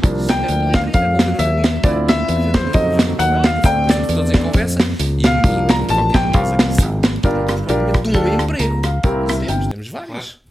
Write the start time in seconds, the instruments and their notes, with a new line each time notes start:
0.02 fingered electric bass C2, upright piano F3 A#3 D4, kick, closed hi-hat
0.29 upright piano G5, snare, closed hi-hat
0.48 fingered electric bass D2, closed hi-hat
0.74 upright piano F5, kick, snare, closed hi-hat
0.94 fingered electric bass F2, upright piano F5, kick, closed hi-hat
1.19 snare, closed hi-hat
1.39 fingered electric bass D#2, upright piano E5, closed hi-hat
1.64 snare, closed hi-hat
1.83 fingered electric bass D2, upright piano C4 E4 F4 D5, kick, closed hi-hat
2.08 upright piano E5, snare, closed hi-hat
2.29 fingered electric bass E2, closed hi-hat
2.54 upright piano C5, kick, snare, closed hi-hat
2.73 fingered electric bass F2, upright piano F#3 A3 D#4 D#5, kick, closed hi-hat
2.99 snare, closed hi-hat
3.18 fingered electric bass D#2, upright piano F#5, closed hi-hat
3.44 upright piano F5, snare, closed hi-hat
3.64 fingered electric bass D2, upright piano A3 C4 D4 G5, kick, closed hi-hat
3.89 upright piano D5, snare, closed hi-hat
4.09 fingered electric bass E2, closed hi-hat
4.34 upright piano A3 C4 D4, kick, snare, closed hi-hat
4.53 fingered electric bass F2, kick, closed hi-hat
4.80 snare, closed hi-hat
4.99 fingered electric bass C#2, closed hi-hat
5.24 upright piano F5, snare, closed hi-hat
5.44 fingered electric bass C2, upright piano F3 A#3 D4, kick, closed hi-hat
5.69 upright piano A#5, snare, closed hi-hat
5.89 fingered electric bass A1, upright piano A5, closed hi-hat
6.14 fingered electric bass A#1, upright piano G5, kick, snare, closed hi-hat
6.33 fingered electric bass C2, upright piano F5, kick, closed hi-hat
6.59 snare, closed hi-hat
6.78 fingered electric bass G#1, kick, closed hi-hat
7.03 snare, closed hi-hat
7.23 fingered electric bass G1, upright piano G2 D4 F4 G4 A#4, kick, closed hi-hat
7.48 cross-stick, closed hi-hat
7.69 fingered electric bass A#1, upright piano D4 F4 G4 A#4, closed hi-hat
7.94 kick, cross-stick, closed hi-hat
8.14 fingered electric bass D2, upright piano D4 F4 G4 A4, kick, closed hi-hat
8.39 cross-stick, closed hi-hat
8.59 fingered electric bass C#2, upright piano A#5, closed hi-hat
8.83 upright piano F5, cross-stick, closed hi-hat
9.03 fingered electric bass C2, upright piano C3 C4 E4 G4 A#4, kick, closed hi-hat
9.29 upright piano E5, cross-stick, closed hi-hat
9.48 fingered electric bass G1, upright piano G5, closed hi-hat